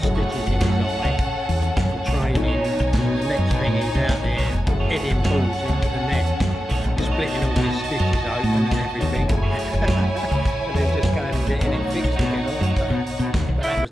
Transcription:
<<
  \new Staff \with { instrumentName = "Violin section" } { \time 4/4 \key fis \dorian \tempo 4 = 104 <cis' a' fis''>1 | <dis' cis'' gis''>1 | <cis' a' fis''>1 | <fis' dis'' a''>1 |
<e' cis'' gis''>1 | <dis' cis'' fis''>1 | }
  \new Staff \with { instrumentName = "Clean electric guitar" } { \time 4/4 \key fis \dorian r16 <a e' gis' cis''>16 <a e' gis' cis''>16 r16 <a e' gis' cis''>16 r8 <a e' gis' cis''>16 r4. <a e' gis' cis''>16 r16 | r16 <b dis' a' cis''>16 <b dis' a' cis''>16 r16 <b dis' a' cis''>16 r8 <b dis' a' cis''>16 r4. <b dis' a' cis''>16 r16 | r16 <a e' gis' cis''>16 <a e' gis' cis''>16 r16 <a e' gis' cis''>16 r8 <a e' gis' cis''>16 r4. <a e' gis' cis''>16 r16 | r16 <b dis' a' cis''>16 <b dis' a' cis''>16 r16 <b dis' a' cis''>16 r8 <b dis' a' cis''>16 r4. <b dis' a' cis''>16 r16 |
r16 <a e' gis' cis''>16 <a e' gis' cis''>16 r16 <a e' gis' cis''>16 r8 <a e' gis' cis''>16 r4. <a e' gis' cis''>16 r16 | r16 <a dis' fis' cis''>16 <a dis' fis' cis''>16 r16 <a dis' fis' cis''>16 r8 <a dis' fis' cis''>16 r4. <a dis' fis' cis''>16 r16 | }
  \new Staff \with { instrumentName = "Grand piano" } { \time 4/4 \key fis \dorian <fis e' gis' a'>1 | <b, a dis' cis''>1 | <fis e' gis' a'>1 | <b, a dis' bis' cis''>2.~ <b, a dis' bis' cis''>8 <b, a dis' cis''>8 |
<fis e' gis' a'>2~ <fis e' gis' a'>8 <fis e' gis' a' b'>4. | <b, a d' dis' cis''>1 | }
  \new Staff \with { instrumentName = "Tenor saxophone" } { \time 4/4 \key fis \dorian r1 | r1 | r1 | r1 |
r1 | r2. r8 e'8 | }
  \new Staff \with { instrumentName = "Fretless electric bass" } { \clef bass \time 4/4 \key fis \dorian fis,,8 r16 fis,,16 fis,8 r16 cis,16 r8 e,8 fis,16 r16 b,,16 ais,,16 | b,,8 r16 b,,16 b,8 r16 fis,16 b,16 a,16 r16 cis,16 r16 a,,16 b,,16 eis,,16 | fis,,8 r16 fis,,16 fis,8 r16 cis,16 r8 e,8 fis,16 r16 b,,16 ais,,16 | b,,8 r16 b,,16 b,8 r16 fis,16 r8 a,8 b,16 r16 dis,16 eis,,16 |
fis,,8 r16 fis,,16 fis,8 r16 cis,16 r8 e,8 fis,16 r16 b,,16 ais,,16 | b,,8 r16 b,,16 b,8 r16 fis,16 r16 b,16 r16 b,16 dis,16 b,,16 r16 b,,16 | }
  \new DrumStaff \with { instrumentName = "Drums" } \drummode { \time 4/4 <hh bd>8 hho16 hh16 <hh bd sn>8 hho16 hh16 <hh bd>8 hho16 hh16 <hh bd sn>8 hho16 hh16 | <hh bd>8 hho16 hh16 <hh bd sn>8 hho16 hh16 <hh bd>8 hho16 hh16 <hh bd sn>8 hho16 hh16 | <hh bd>8 hho16 hh16 <hh bd sn>8 hho16 hh16 <hh bd>8 hho16 hh16 <hh bd sn>8 hho16 hh16 | <hh bd>8 hho16 hh16 <hh bd sn>8 hho16 hh16 <hh bd>8 hho16 hh16 <hh bd sn>8 hho16 hh16 |
<hh bd>8 hho16 hh16 <hh bd sn>8 hho16 hh16 <hh bd>8 hho16 hh16 <hh bd sn>8 hho16 hh16 | <hh bd>8 hho16 hh16 <hh bd sn>8 hho16 hh16 <hh bd>8 hho16 hh16 <hh bd sn>8 hho16 hh16 | }
>>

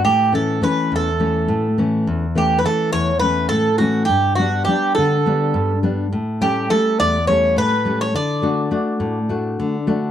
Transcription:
<<
  \new Staff \with { instrumentName = "Bouzouki" } { \time 7/8 \key a \mixolydian \tempo 4 = 104 g'8 a'8 b'8 a'4. r8 | r8 g'16. b'32 a'8 cis''8 b'8 a'8 fis'8 | g'8 fis'8 g'8 a'4. r8 | r8 g'8 a'8 d''8 cis''8 b'8. cis''16 |
d''2. r8 | }
  \new Staff \with { instrumentName = "Nylon-string guitar" } { \time 7/8 \key a \mixolydian a,8 <e a cis'>8 <e a cis'>8 e,8 <e a cis'>8 a,8 <e a cis'>8 | e,8 <e a cis'>8 <e a cis'>8 e,8 <e a cis'>8 a,8 <e a cis'>8 | g,8 <g b d'>8 <g b d'>8 d8 <g b d'>8 g,8 <g b d'>8 | a,8 <g a cis'>8 <g a cis'>8 e,8 <g a cis'>8 a,8 <g a cis'>8 |
d8 <a d' fis'>8 <a d' fis'>8 a,8 <a d' fis'>8 d8 <a d' fis'>8 | }
>>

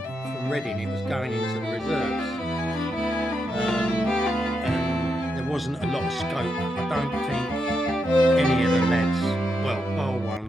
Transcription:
<<
  \new Staff \with { instrumentName = "Violin" } { \time 6/8 \key c \major \tempo 4. = 104 e''2~ e''8 r8 | \key a \minor a'8 c''8 a'8 d''8 f''8 d''8 | b''8 gis''8 b''8 b''8 gis''8 b''8 | e''4. f''4. |
a''4. gis''4 r8 | \key c \major g''8 g''8 g''8 f''8 f''8 f''8 | f''8 f''8 f''8 f''8 f''8 f''8 | e''8. d''8. c''4. |
c''4. b'4 d''8 | }
  \new Staff \with { instrumentName = "Violin" } { \time 6/8 \key c \major r8 g'8 g'8 g'8 b'8 c''8 | \key a \minor a'4 e'8 g'4 f'8 | e'4 d'8 e'4 d'8 | a'8 f'8 e'8 g'8 f'8 f'8 |
e'4. r4. | \key c \major g'4 e'8 a'4 g'8 | a'8 g'8 f'8 a'4 g'8 | c''4 g'8 b'8 a'8 f'8 |
e'2~ e'8 r8 | }
  \new Staff \with { instrumentName = "Viola" } { \time 6/8 \key c \major r8 c'8 c'8 r8 c'8 c'8 | \key a \minor r4. c'4. | b2. | a4. b4. |
c'2~ c'16 r8. | \key c \major b2.~ | b4. d'4. | c'2. |
g2~ g16 r8. | }
  \new Staff \with { instrumentName = "Cello" } { \clef bass \time 6/8 \key c \major c4. g,4. | \key a \minor a,4. d,4. | e,4. d,4. | c,4. d,4. |
e,4. e,4 r8 | \key c \major e,8 e,8 e,8 f,8 f,8 f,8 | d,8 d,8 d,8 d,8 d,8 d,8 | e,4. f,4. |
g,4. g,4 r8 | }
>>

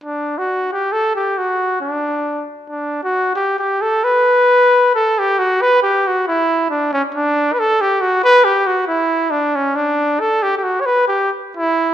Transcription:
\new Staff \with { instrumentName = "Trumpet" } { \time 3/4 \key b \minor \tempo 4 = 136 d'8. fis'8. g'8 a'8 g'8 | fis'4 d'4. r8 | d'8. fis'8. g'8 g'8 a'8 | b'2 a'8 g'8 |
fis'8 b'8 g'8 fis'8 e'4 | d'8 cis'8 d'8.~ d'32 b'32 a'8 g'8 | fis'8 b'8 g'8 fis'8 e'4 | d'8 cis'8 d'4 a'8 g'16. g'32 |
fis'16. cis''32 b'8 g'8 r8 e'4 | }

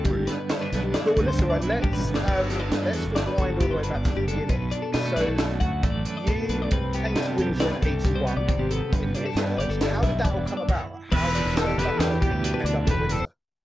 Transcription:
<<
  \new Staff \with { instrumentName = "Clean electric guitar" } { \time 5/4 \key g \major \tempo 4 = 136 g'8 b'8 c''16 b'8 g'16 d''8 b'16 c''8 d''16 b'8 g'16 b'8 d''16 | b'8 g'16 b'8 a'8 r16 d''16 b'16 a'8 g'16 c''16 b'16 d''8 g'16 a'8 | b'8 d''16 a'16 b'8 d''16 a'8 r16 fis''8 d''8 b'16 d''16 a'8 b'16 d''16 | b'8 g'16 b'8 a'8 r16 d''16 b'16 a'8 g'16 c''16 b'16 d''8 g'16 a'8 |
b'8 d''16 a'16 b'8 d''16 a'8 r16 e''8 d''8 b'16 d''16 r4 | b'8 d''8 a'16 g'8 a'16 b'8 g'16 b'8 b'16 d''8 a'16 b'8 c''16 | }
  \new Staff \with { instrumentName = "Trumpet" } { \time 5/4 \key g \major r1 r4 | r1 r4 | r1 r4 | r1 r4 |
r1 r4 | b'4 a'8 b'8 g'8 g'4 r8 b'8 a'8 | }
  \new Staff \with { instrumentName = "Clean electric guitar" } { \time 5/4 \key g \major << { r8 b8 b16 d'16 b8 e'16 fis'8. d'8 e'16 fis'8. b8 | r8 d'8 b8 fis'4 fis'8 b8 d'4 d'8 | r8 d'8 g16 a16 fis'4 fis'8 a8 d'4 d'8 | r8 b8 g8 g'4 g'8 g8 b4 b8~ |
b8 d'8 b8 g'4 e'8 b8 d'8 r4 | e'16 g'16 d'4 g'4 g8 d'8 d'8 g'8 d'8 | } \\ { <g, d>4 d4. g,4. g,4 | g,2 g,2 g,4 | b,2 fis,2 b,4 | c2 c2 c4 |
g,2 g,2 r4 | e,4. e4 b,4. e,4 | } >> }
  \new Staff \with { instrumentName = "Fingered electric bass" } { \clef bass \time 5/4 \key g \major g,,8 r4 b,,8 r8 d,16 d,8. b,,8 a,,8 g,,8 | g,,4 g,8 e,16 g,,8 r16 g,,4~ g,,16 g,,16 r16 fis,,8 r16 | b,,8 r8 b,8 b,,16 b,,8. d,8 a,,8 r4 b,,8 | c,4 c8 fis,16 c,8 r16 c,4~ c,16 c,16 r16 aes,,8 r16 |
g,,8 r8 g,8 g,,16 g,,8. b,,8 e,,8 r4. | e,,8. e,,8. e,,16 r16 e,8 r16 d,8 r16 d,8 e,,8. e,,16 | }
  \new DrumStaff \with { instrumentName = "Drums" } \drummode { \time 5/4 <hh bd>8 <hh sn>8 <hh sn>8 <hh sn>8 <hh sn>8 <hh bd>8 <hh bd>8 hh8 \tuplet 3/2 { <bd tommh>8 toml8 sn8 } | <cymc bd>8 <hh sn>8 <hh sn>8 hh8 <hh sn>8 <hh bd>8 <hh bd>8 hh8 <hh bd sn>8 hh8 | <hh bd>8 hh8 <hh sn>8 <hh sn>8 <hh sn>8 <hh bd>8 <hh bd>8 hh8 <hh bd>8 hh8 | <hh bd>8 hh8 <hh sn>8 hh8 <hh sn>8 <hh bd>8 <hh bd>8 hh8 <hh bd>8 hh8 |
<hh bd>8 hh8 <hh sn>8 hh8 <hh sn>8 <hh bd sn>8 <hh bd>8 hh8 <cymc bd>4 | <cymc bd>8 hh8 <hh sn>8 <hh sn>8 <hh sn>8 <hh bd>8 hh8 hh8 <hh bd>8 hh8 | }
>>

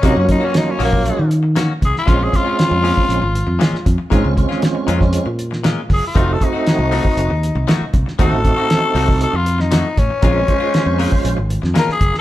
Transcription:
<<
  \new Staff \with { instrumentName = "Tenor saxophone" } { \time 4/4 \key bes \minor \tempo 4 = 118 ees'16 des'16 ees'16 des'16 ees'16 des'16 bes4 r4 aes'16 f'16~ | f'16 aes'16 f'2. r8 | r2. r8 aes'16 f'16~ | f'16 a'16 ees'2. r8 |
a'2 a'16 f'8 ees'8. des'8~ | des'2~ des'8 r8 bes'16 aes'8 r16 | }
  \new Staff \with { instrumentName = "Clean electric guitar" } { \time 4/4 \key bes \minor <ees bes des' ges'>16 r8 <bes des' ges'>16 r8 <ees bes des' ges'>16 r4 r16 <ees bes des' ges'>16 r8. | <bes, aes des' f'>16 r8 <aes des' f'>16 r8 <bes, aes des' f'>16 r4 r16 <bes, aes des' f'>16 r8. | <bes, aes des' f'>16 r8 <aes des' f'>16 r8 <bes, aes des' f'>16 r4 r16 <bes, aes des' f'>16 r8. | <f a ees' ges'>16 r8 <a ees' ges'>16 r8 <f a ees' ges'>16 r4 r16 <f a ees' ges'>16 r8. |
<f a ees' ges'>16 r8 <a ees' ges'>16 r8 <f a ees' ges'>16 r4 r16 <f a ees' ges'>16 r8. | <bes, aes des' f'>16 r8 <aes des' f'>16 r8 <bes, aes des' f'>16 r4 r16 <bes, aes des' f'>16 r8. | }
  \new Staff \with { instrumentName = "Tonewheel organ" } { \time 4/4 \key bes \minor <ges bes des' f'>8 <ges bes des' f'>2 r4. | <aes c' des' f'>8 <aes c' des' f'>2 r4. | <aes c' des' f'>8 <aes c' des' f'>2 r4. | <a c' ees' ges'>8 <a c' ees' ges'>2 r4. |
<a c' ees' ges'>8 <a c' ees' ges'>2 r4. | <aes c' des' f'>8 <aes des' f' c''>2 r4. | }
  \new Staff \with { instrumentName = "Fingered electric bass" } { \clef bass \time 4/4 \key bes \minor c16 ges,8 r8. bes,,8. ees4~ ees16 c,16 r16 | bes,,8 r8. f,8 r16 bes,,16 aes,,8 f,16 r8 f,16 r16 | aes,16 des,8 r8. f,8. bes,4~ bes,16 ges,,16 r16 | f,,8 r8. c,8 r16 f,,16 ees,8 c,16 r8 c,16 r16 |
ees,16 a,,8 r8. c,8. f,4~ f,16 a,,16 r16 | bes,,8 r8. f,8 r16 bes,,16 aes,,8 f,16 r8 ges,,16 r16 | }
  \new DrumStaff \with { instrumentName = "Drums" } \drummode { \time 4/4 <hh bd>8 <hh bd>8 <hh sn>8 hho16 bd16 hh8 hh8 <hh sn>8 <hh bd>16 sn16 | <hh bd>8 <hh bd>8 <hh sn>8 hho16 bd16 hh8 hh8 <hh sn>16 sn16 <hh bd>8 | <hh bd>8 <hh bd>16 sn16 <hh sn>8 hh16 <bd sn>16 hh8 hh16 sn16 <hh sn>8 <hho bd>8 | <hh bd>8 <hh bd>8 <hh sn>8 hho16 bd16 hh8 hh8 <hh sn>8 <hh bd>16 sn16 |
<hh bd>8 <hh bd>8 <hh sn>8 hho16 bd16 hh8 hh16 sn16 <hh sn>8 <hh bd>8 | <hh bd>8 <hh bd>8 <hh sn>8 hho16 bd16 hh8 hh16 sn16 <hh sn>16 sn16 <hh bd>16 sn16 | }
>>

